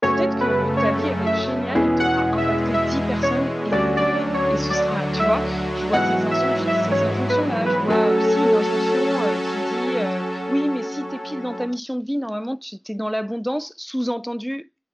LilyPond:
<<
  \new Staff \with { instrumentName = "Analog synth lead" } { \time 4/4 \key fis \minor \tempo 4 = 122 cis''8 r16 b'8 r16 cis''16 r8. e''16 r4 r16 | fis''8 r16 e''8 r16 e''16 r8. cis''16 r8. d''16 r16 | d''8 r16 cis''8 r16 d''16 r8. e''16 r4 r16 | fis''8 r16 e''8 r16 e''16 r16 cis''16 r8 b'16 r8 b'16 r16 |
a'2. r4 | r1 | }
  \new Staff \with { instrumentName = "Grand piano" } { \time 4/4 \key fis \minor <a cis' fis' a'>2.~ <a cis' fis' a'>8 <e b cis' e' gis'>8~ | <e b cis' e' gis'>2.~ <e b cis' e' gis'>8 <a cis' d' fis'>8~ | <a cis' d' fis'>2.~ <a cis' d' fis'>8 r8 | <gis b e' fis'>1 |
<fis a cis' fis'>1~ | <fis a cis' fis'>1 | }
  \new Staff \with { instrumentName = "Supersaw synth" } { \clef bass \time 4/4 \key fis \minor << { a2.~ a8 gis8~ | gis2.~ gis8 fis8~ | fis1~ | fis1 |
<fis cis' a'>1~ | <fis cis' a'>1 | } \\ { <fis, cis>2.~ <fis, cis>8 <e, b,>8~ | <e, b,>2.~ <e, b,>8 <d, d>8~ | <d, d>1 | <gis, e>1 |
r1 | r1 | } >> }
>>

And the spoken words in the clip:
Peut-être que ta vie, elle va être géniale et tu auras impacté 10 personnes et, et ce sera, tu vois, je vois ces, ces injonctions-là. Je vois aussi une injonction euh, qui dit, euh, oui, mais si tu es pile dans ta mission de vie, normalement, tu es dans l'abondance, sous-entendu,